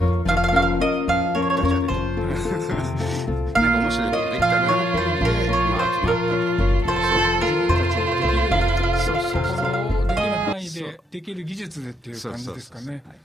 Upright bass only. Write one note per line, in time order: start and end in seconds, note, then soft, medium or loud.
0.00 0.16 F2 medium
0.26 0.79 F1 medium
1.08 1.43 F2 medium
1.63 1.80 F2 medium
1.90 2.44 F1 medium
2.72 3.09 F2 medium
3.28 3.46 C2 medium
3.56 4.10 A#1 medium
4.38 4.74 A#2 medium
4.94 5.12 F2 medium
5.21 5.74 A#1 medium
6.03 6.39 A#2 medium
6.58 6.76 F#1 medium
6.85 7.39 F1 medium
7.69 8.04 F2 medium
8.23 8.41 C2 medium
8.50 9.05 F1 medium
9.34 9.71 F2 medium
9.89 10.08 F#1 medium
10.17 10.53 G#1 medium